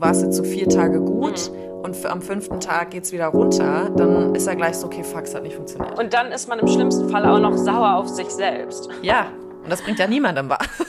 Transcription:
<<
  \new Staff \with { instrumentName = "Electric grand piano" } { \time 4/4 \key fis \mixolydian \tempo 4 = 73 <fis cis' e' ais'>8. <fis cis' e' ais'>2.~ <fis cis' e' ais'>16 | <fis cis' e' gis'>8. <fis cis' e' gis'>2.~ <fis cis' e' gis'>16 | <fis b d' gis'>8. <fis b d' gis'>2.~ <fis b d' gis'>16 | }
  \new DrumStaff \with { instrumentName = "Drums" } \drummode { \time 4/4 hh16 hh16 hh16 hh16 <hc hh>16 hh16 hh16 hh16 hh16 hh16 hh16 hh16 <hc hh>16 hh16 hh16 hh16 | hh16 hh16 hh16 hh16 <hc hh>16 hh16 hh16 hh16 hh16 hh16 hh16 hh16 <hc hh>16 hh16 hh16 hh16 | hh16 hh16 hh16 hh16 <hc hh>16 hh16 hh16 hh16 hh16 hh16 hh16 hh16 <hc hh>16 hh16 hh16 hh16 | }
>>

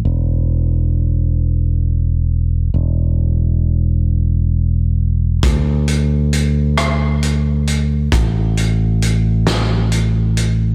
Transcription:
<<
  \new Staff \with { instrumentName = "Fingered electric bass" } { \clef bass \time 6/8 \key d \mixolydian \tempo 4. = 45 e,,2. | e,,2. | d,2. | a,,2. | }
  \new DrumStaff \with { instrumentName = "Drums" } \drummode { \time 6/8 r4. r4. | r4. r4. | <hh bd>8 hh8 hh8 <hh ss>8 hh8 hh8 | <hh bd>8 hh8 hh8 <hh sn>8 hh8 hh8 | }
>>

